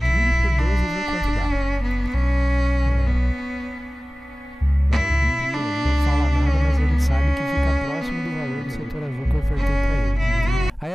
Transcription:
0, 0, Header, 1, 4, 480
1, 0, Start_track
1, 0, Key_signature, 2, "minor"
1, 0, Tempo, 618557
1, 1657, Time_signature, 4, 2, 24, 8
1, 8302, End_track
2, 0, Start_track
2, 0, Title_t, "Cello"
2, 0, Program_c, 0, 42
2, 0, Note_on_c, 0, 64, 120
2, 457, Note_on_c, 0, 62, 116
2, 469, Note_off_c, 0, 64, 0
2, 1177, Note_on_c, 0, 61, 99
2, 1189, Note_off_c, 0, 62, 0
2, 1413, Note_off_c, 0, 61, 0
2, 1417, Note_on_c, 0, 59, 85
2, 1657, Note_on_c, 0, 61, 106
2, 1669, Note_off_c, 0, 59, 0
2, 2378, Note_on_c, 0, 59, 88
2, 2389, Note_off_c, 0, 61, 0
2, 3097, Note_off_c, 0, 59, 0
2, 3816, Note_on_c, 0, 64, 120
2, 4296, Note_on_c, 0, 62, 115
2, 4308, Note_off_c, 0, 64, 0
2, 5015, Note_on_c, 0, 61, 99
2, 5027, Note_off_c, 0, 62, 0
2, 5256, Note_on_c, 0, 59, 86
2, 5267, Note_off_c, 0, 61, 0
2, 5491, Note_off_c, 0, 59, 0
2, 5495, Note_on_c, 0, 61, 112
2, 6217, Note_on_c, 0, 59, 90
2, 6228, Note_off_c, 0, 61, 0
2, 6937, Note_off_c, 0, 59, 0
2, 7420, Note_on_c, 0, 61, 101
2, 7867, Note_off_c, 0, 61, 0
2, 7899, Note_on_c, 0, 64, 101
2, 8138, Note_on_c, 0, 66, 102
2, 8150, Note_off_c, 0, 64, 0
2, 8302, Note_off_c, 0, 66, 0
2, 8302, End_track
3, 0, Start_track
3, 0, Title_t, "String machine"
3, 0, Program_c, 1, 50
3, 7416, Note_on_c, 1, 47, 84
3, 7716, Note_on_c, 1, 54, 91
3, 7896, Note_on_c, 1, 64, 81
3, 8302, Note_off_c, 1, 47, 0
3, 8302, Note_off_c, 1, 54, 0
3, 8302, Note_off_c, 1, 64, 0
3, 8302, End_track
4, 0, Start_track
4, 0, Title_t, "Sub bass"
4, 0, Program_c, 2, 38
4, 0, Note_on_c, 2, 35, 96
4, 644, Note_off_c, 2, 35, 0
4, 936, Note_on_c, 2, 30, 79
4, 1604, Note_off_c, 2, 30, 0
4, 1657, Note_on_c, 2, 35, 93
4, 2564, Note_off_c, 2, 35, 0
4, 3576, Note_on_c, 2, 37, 97
4, 3884, Note_off_c, 2, 37, 0
4, 3951, Note_on_c, 2, 37, 85
4, 4108, Note_off_c, 2, 37, 0
4, 4536, Note_on_c, 2, 37, 82
4, 5684, Note_off_c, 2, 37, 0
4, 5870, Note_on_c, 2, 37, 79
4, 6027, Note_off_c, 2, 37, 0
4, 7177, Note_on_c, 2, 35, 87
4, 7269, Note_off_c, 2, 35, 0
4, 7311, Note_on_c, 2, 32, 90
4, 7384, Note_off_c, 2, 32, 0
4, 7417, Note_on_c, 2, 30, 98
4, 8302, Note_off_c, 2, 30, 0
4, 8302, End_track
0, 0, End_of_file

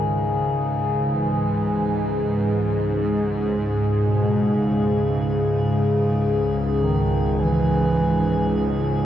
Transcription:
0, 0, Header, 1, 4, 480
1, 0, Start_track
1, 0, Key_signature, 4, "minor"
1, 0, Tempo, 500000
1, 8688, End_track
2, 0, Start_track
2, 0, Title_t, "Synth drone"
2, 0, Program_c, 0, 95
2, 0, Note_on_c, 0, 68, 68
2, 4359, Note_off_c, 0, 68, 0
2, 4370, Note_on_c, 0, 68, 71
2, 8688, Note_off_c, 0, 68, 0
2, 8688, End_track
3, 0, Start_track
3, 0, Title_t, "Bass clarinet"
3, 0, Program_c, 1, 71
3, 32, Note_on_c, 1, 49, 85
3, 1106, Note_on_c, 1, 52, 81
3, 1120, Note_off_c, 1, 49, 0
3, 2735, Note_off_c, 1, 52, 0
3, 3852, Note_on_c, 1, 47, 67
3, 4388, Note_on_c, 1, 49, 89
3, 4402, Note_off_c, 1, 47, 0
3, 6556, Note_on_c, 1, 51, 81
3, 6570, Note_off_c, 1, 49, 0
3, 7108, Note_on_c, 1, 52, 88
3, 7122, Note_off_c, 1, 51, 0
3, 8478, Note_off_c, 1, 52, 0
3, 8688, End_track
4, 0, Start_track
4, 0, Title_t, "Synth drone"
4, 0, Program_c, 2, 95
4, 0, Note_on_c, 2, 37, 68
4, 0, Note_on_c, 2, 44, 72
4, 8688, Note_off_c, 2, 37, 0
4, 8688, Note_off_c, 2, 44, 0
4, 8688, End_track
0, 0, End_of_file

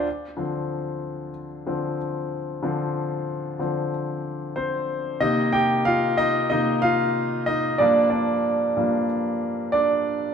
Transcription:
0, 0, Header, 1, 2, 480
1, 0, Start_track
1, 0, Tempo, 645369
1, 42, Time_signature, 4, 2, 24, 8
1, 7685, End_track
2, 0, Start_track
2, 0, Title_t, "Grand piano"
2, 0, Program_c, 0, 0
2, 0, Control_c, 0, 64, 127
2, 51, Control_c, 0, 64, 0
2, 171, Control_c, 0, 64, 127
2, 273, Note_on_c, 0, 50, 47
2, 278, Note_on_c, 0, 53, 44
2, 282, Note_on_c, 0, 60, 50
2, 968, Note_off_c, 0, 50, 0
2, 970, Note_off_c, 0, 53, 0
2, 972, Note_off_c, 0, 60, 0
2, 1238, Note_on_c, 0, 50, 48
2, 1240, Note_on_c, 0, 53, 46
2, 1243, Note_on_c, 0, 60, 55
2, 1456, Note_off_c, 0, 50, 0
2, 1457, Note_off_c, 0, 53, 0
2, 1458, Note_off_c, 0, 60, 0
2, 1952, Note_on_c, 0, 50, 56
2, 1958, Note_on_c, 0, 53, 53
2, 1961, Note_on_c, 0, 60, 62
2, 2661, Note_off_c, 0, 50, 0
2, 2663, Note_off_c, 0, 53, 0
2, 2668, Note_off_c, 0, 60, 0
2, 2672, Note_on_c, 0, 50, 46
2, 2675, Note_on_c, 0, 53, 41
2, 2679, Note_on_c, 0, 60, 53
2, 2892, Note_off_c, 0, 50, 0
2, 2894, Note_off_c, 0, 53, 0
2, 2896, Note_off_c, 0, 60, 0
2, 3391, Note_on_c, 0, 72, 81
2, 3399, Note_on_c, 0, 60, 66
2, 3851, Note_off_c, 0, 60, 0
2, 3870, Note_on_c, 0, 48, 58
2, 3871, Note_on_c, 0, 75, 97
2, 3875, Note_on_c, 0, 51, 57
2, 3878, Note_on_c, 0, 58, 64
2, 3881, Note_on_c, 0, 63, 81
2, 3890, Note_off_c, 0, 72, 0
2, 3892, Control_c, 0, 64, 0
2, 4003, Control_c, 0, 64, 127
2, 4105, Note_off_c, 0, 63, 0
2, 4109, Note_on_c, 0, 79, 98
2, 4119, Note_on_c, 0, 67, 72
2, 4124, Note_off_c, 0, 75, 0
2, 4164, Note_off_c, 0, 79, 0
2, 4173, Note_off_c, 0, 67, 0
2, 4353, Note_on_c, 0, 77, 106
2, 4366, Note_on_c, 0, 65, 83
2, 4566, Note_off_c, 0, 48, 0
2, 4568, Note_off_c, 0, 51, 0
2, 4570, Note_off_c, 0, 58, 0
2, 4587, Note_off_c, 0, 65, 0
2, 4593, Note_on_c, 0, 75, 98
2, 4604, Note_off_c, 0, 77, 0
2, 4607, Note_on_c, 0, 63, 72
2, 4822, Note_off_c, 0, 75, 0
2, 4828, Note_off_c, 0, 63, 0
2, 4833, Note_on_c, 0, 75, 98
2, 4838, Note_on_c, 0, 48, 51
2, 4842, Note_on_c, 0, 51, 45
2, 4844, Note_on_c, 0, 58, 56
2, 4846, Note_on_c, 0, 63, 80
2, 5055, Note_off_c, 0, 48, 0
2, 5058, Note_off_c, 0, 51, 0
2, 5059, Note_off_c, 0, 58, 0
2, 5060, Note_off_c, 0, 75, 0
2, 5067, Note_off_c, 0, 63, 0
2, 5071, Note_on_c, 0, 77, 112
2, 5085, Note_on_c, 0, 65, 85
2, 5533, Note_off_c, 0, 65, 0
2, 5550, Note_on_c, 0, 75, 94
2, 5563, Note_on_c, 0, 63, 69
2, 5570, Note_off_c, 0, 77, 0
2, 5778, Note_off_c, 0, 75, 0
2, 5785, Note_off_c, 0, 63, 0
2, 5789, Note_on_c, 0, 74, 95
2, 5795, Note_on_c, 0, 43, 60
2, 5800, Note_on_c, 0, 53, 54
2, 5805, Note_on_c, 0, 58, 69
2, 5806, Note_on_c, 0, 62, 76
2, 5810, Control_c, 0, 64, 0
2, 5922, Control_c, 0, 64, 127
2, 6013, Note_off_c, 0, 74, 0
2, 6024, Note_on_c, 0, 74, 77
2, 6027, Note_off_c, 0, 62, 0
2, 6043, Note_on_c, 0, 62, 62
2, 6117, Note_off_c, 0, 43, 0
2, 6120, Note_off_c, 0, 53, 0
2, 6122, Note_off_c, 0, 58, 0
2, 6519, Note_on_c, 0, 43, 52
2, 6523, Note_on_c, 0, 53, 47
2, 6523, Note_on_c, 0, 58, 53
2, 6722, Note_off_c, 0, 74, 0
2, 6732, Note_off_c, 0, 62, 0
2, 6736, Note_off_c, 0, 43, 0
2, 6738, Note_off_c, 0, 53, 0
2, 6738, Note_off_c, 0, 58, 0
2, 7231, Note_on_c, 0, 74, 95
2, 7244, Note_on_c, 0, 62, 69
2, 7685, Note_off_c, 0, 62, 0
2, 7685, Note_off_c, 0, 74, 0
2, 7685, End_track
0, 0, End_of_file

